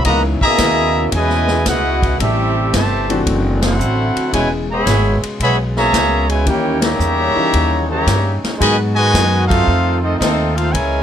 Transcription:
0.02 C#2 B2 C#3 E3 B3 C#4 D#4 E4 F#4 B4 D#5 A#5, kick, ride
0.06 A#3 G#4
0.41 B2 A#3 E4 G#4 D#5 E5 A#5, muted upright bass stroke, kick
0.58 D#2, kick, snare, hi-hat pedal, ride
1.12 E2 B2 G#3 E4 B4 G#5, kick, ride
1.16 E3 D#5
1.30 snare
1.48 snare
1.66 C#2 G#3 B3 E4 F#4 B4 D#5 F#5, kick, snare, hi-hat pedal, ride
2.02 kick, ride
2.18 A1 C3 G3 A3 C4 E4 G4 A4 E5, kick, ride
2.22 G3
2.73 G1 C3 E3 A3 G4 C5 E5 A5, kick, snare, hi-hat pedal, ride
3.09 E3 A3 C4 D4 F#4, ride
3.25 F#1 D3 F#3 C4, kick, ride
3.62 snare, ride
3.66 A3 C4 E4 F#4 A4 C5 F#5
3.79 A1, hi-hat pedal
4.16 muted upright bass stroke, ride
4.32 E1 B2 C#3 E3 G#3 B3 C#4 E4 G#4 B4 C#5 G#5, kick, ride
4.69 C#3 G#3 B3 G#4 C#5 E5 B5
4.86 G#1, kick, snare, hi-hat pedal, ride
5.22 muted upright bass stroke, ride
5.40 B1 C#3 G#3 B3 G#4 C#5 E5 B5, kick, ride
5.76 B2 C#3 A#3 G#4 C#5 E5 A#5, snare
5.93 C#2, kick, snare, hi-hat pedal, ride
6.28 B2 C#3 G#3 E4 B4 C#5 G#5, ride
6.45 D#2 E3 G3 A#3 C#4 D#4 E4 G4 A#4 C#5 G5, kick, ride
6.81 C#3 G3 A#3 G4 C#5 E5 A#5, snare, ride
6.99 E2, hi-hat pedal
7.36 E3 A#3 C#4 D#4 A#4, muted upright bass stroke
7.53 D#2, kick, ride
7.86 C#3 G3 A#3
7.91 G4 C#5 E5 A#5
8.07 G2, kick, snare, hi-hat pedal, ride
8.43 muted upright bass stroke, snare, ride
8.58 G#2 B2 D#3 F#3 G#3 B3 D#4 F#4 G#4 B4 D#5 G#5, kick, ride
8.95 B2 D#3 G#3 F#4 B4 D#5 G#5
9.14 F#2, kick, snare, hi-hat pedal, ride
9.47 A3 C4 D#4 F4 A4 C5 F5, kick
9.51 ride
9.66 F2 D#3 A3 C4 F4, kick
10.01 A3 C4 D#4 F4 A4 D#5
10.17 D#2 A3 C4 D#4 F4 A4 D#5, kick
10.22 snare, hi-hat pedal, ride
10.55 A3 C4 D#4 F4 A4 C5 F5, ride
10.71 C#2 C#3 E3 G#3 A#3 E4 A#4 C#5 G#5, kick, ride

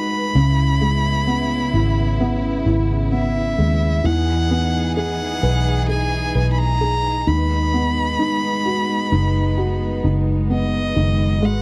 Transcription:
Already playing: G#3 D#4 F#4 B4 D#5 B5
0.34 C#2 C#3 B3 E4
0.81 G#3
1.27 B3
1.74 G#1 E4
2.20 B3
2.66 G#1 E4
3.12 B3 E5
3.58 D#2 G#3
4.03 E2 E3 D#4 G#4 F#5
4.51 B3
4.96 G#4 F#5
5.43 B1 B4
5.89 G#4 G#5
6.35 B1 B4
6.53 B5
6.58 A#5
6.81 G#4
7.27 D#2 D#3 G#3 B3 B5
7.74 B3
8.19 D#4
8.66 F#4
9.12 F#1 D#4
9.58 F#4
10.04 F#1 D#4
10.50 B3 D#5
10.96 F#1 D#3
11.42 G#1 G#3 F#4 B4 F#5

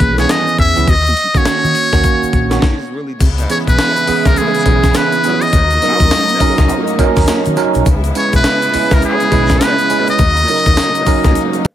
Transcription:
Already playing: D#3 E3 B3 C#4 G#4 B4
0.00 B1, kick, closed hi-hat
0.17 E3 B3 C#4 G#4 C#5, snare, closed hi-hat, shaker
0.29 D#5, snare, closed hi-hat, shaker
0.47 shaker
0.58 E2 E5, kick, closed hi-hat
0.76 C#2 E3 B3 C#4 E4, closed hi-hat, shaker
0.88 D#2 D#5, kick, closed hi-hat, shaker
1.07 shaker
1.17 closed hi-hat
1.34 D#3 A#3 C#4 F#4 C#5, muted fingered electric bass stroke, kick, closed hi-hat, shaker
1.45 muted fingered electric bass stroke, snare, closed hi-hat, shaker
1.64 D#3, shaker
1.75 open hi-hat, shaker
1.93 D#2 D#3 A#3 C#4 F#4, kick, snare, closed hi-hat, shaker
2.04 kick, closed hi-hat, shaker
2.23 muted fingered electric bass stroke, shaker
2.33 A#1, kick, closed hi-hat
2.51 D#3 A#3 C#4 F#4, snare, closed hi-hat, shaker
2.62 kick, snare
3.20 C#2 C#3 G#3 B3 E4, kick, closed hi-hat, crash, tambourine, shaker
3.38 closed hi-hat, shaker
3.49 E3 B3 C#4 G#4 C#5, closed hi-hat, tambourine, shaker
3.67 B1 B4, kick, closed hi-hat, shaker
3.78 snare, closed hi-hat, tambourine, shaker
3.96 closed hi-hat, shaker
4.07 E3 B3 C#4 G#4, muted fingered electric bass stroke, open hi-hat, tambourine, shaker
4.25 C#2 A#4, kick, snare, closed hi-hat, shaker
4.36 G#4, closed hi-hat, shaker
4.55 closed hi-hat, shaker
4.66 B1 E3 B3 C#4 G#4, kick, closed hi-hat, tambourine
4.84 kick, snare, closed hi-hat, shaker
4.94 B4, snare, closed hi-hat, tambourine, shaker
5.12 closed hi-hat, shaker
5.24 E3 B3 C#4 G#4, closed hi-hat, tambourine, shaker
5.41 D#5, closed hi-hat, shaker
5.52 D#2 C#3 F#3 A#3 D#4, kick, closed hi-hat, tambourine, shaker
5.71 closed hi-hat, shaker
5.82 F#3 C#4 D#4 A#4, closed hi-hat, tambourine, shaker
6.00 D#2, kick, closed hi-hat, shaker
6.11 snare, closed hi-hat, tambourine, shaker
6.28 closed hi-hat, shaker
6.40 F#3 C#4 D#4 A#4, muted fingered electric bass stroke, kick, open hi-hat, tambourine, shaker
6.58 C#2, kick, snare, closed hi-hat, shaker
6.69 closed hi-hat, shaker
6.87 closed hi-hat, shaker
6.99 F#3 C#4 D#4 A#4, muted fingered electric bass stroke, kick, closed hi-hat, tambourine
7.16 D#2, kick, snare, closed hi-hat, shaker
7.27 snare, closed hi-hat, tambourine, shaker
7.45 D#3, closed hi-hat, shaker
7.57 F#3 C#4 D#4 A#4, closed hi-hat, tambourine, shaker
7.74 B1, closed hi-hat, shaker
7.85 C#2 G#3 B3 E4, kick, closed hi-hat, tambourine, shaker
8.04 closed hi-hat, shaker
8.15 G#3 C#4 E4 B4 C#5, closed hi-hat, tambourine, shaker
8.33 B1 B4, kick, closed hi-hat, shaker
8.44 snare, closed hi-hat, tambourine, shaker
8.62 closed hi-hat, shaker
8.74 G#3 C#4 E4 B4, muted fingered electric bass stroke, open hi-hat, tambourine, shaker
8.91 C#2 A#4, kick, snare, closed hi-hat, shaker
9.02 G#4, closed hi-hat, shaker
9.20 closed hi-hat, shaker
9.32 B1 G#3 C#4 E4 B4, kick, closed hi-hat, tambourine
9.50 kick, snare, closed hi-hat, shaker
9.61 B4, snare, closed hi-hat, tambourine, shaker
9.79 closed hi-hat, shaker
9.90 G#3 C#4 E4 B4, closed hi-hat, tambourine, shaker
10.07 D#5, closed hi-hat, shaker
10.19 D#2 F#3 A#3 D#4, kick, closed hi-hat, tambourine, shaker
10.37 closed hi-hat, shaker
10.48 F#3 C#4 D#4 A#4, closed hi-hat, tambourine, shaker
10.66 D#2, kick, closed hi-hat, shaker
10.77 snare, closed hi-hat, tambourine, shaker
10.95 closed hi-hat, shaker
11.06 F#3 C#4 D#4 A#4, muted fingered electric bass stroke, kick, open hi-hat, tambourine, shaker
11.24 C#2, kick, snare, closed hi-hat, shaker
11.35 closed hi-hat, shaker
11.53 closed hi-hat, shaker

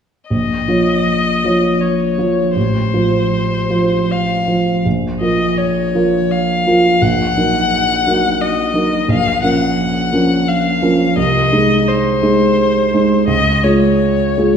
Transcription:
0.29 A#1 D#5
0.68 F3 F4 C#5
1.44 F3 F4 C#5
1.81 C#5
2.18 F3 F4 C#5
2.55 A1 C5
2.94 F3 F4 C5
3.70 F3 F4 C5
4.11 F5
4.48 F3 F4 C5
4.86 A#1
5.20 F3 F4 A#4 D#5
5.58 C#5
5.95 F3 F4 A#4
6.31 F5
6.67 F3 F4 A#4
7.02 A#1 F#5
7.36 F#3 D#4 A#4
8.07 F#3 D#4 A#4
8.41 D#5
8.74 F#3 D#4 A#4
9.08 A#1 F5
9.42 F3 C#4 A#4 F#5
10.13 F3 C#4 A#4
10.48 F5
10.82 F3 C#4 A#4
11.17 C2 D#5
11.52 G#3 D#4 G#4
11.88 C5
12.22 G#3 D#4 G#4
12.94 G#3 D#4 G#4
13.27 C#2 D#5
13.63 G#3 F4 G#4 C#5
14.37 G#3 F4 G#4

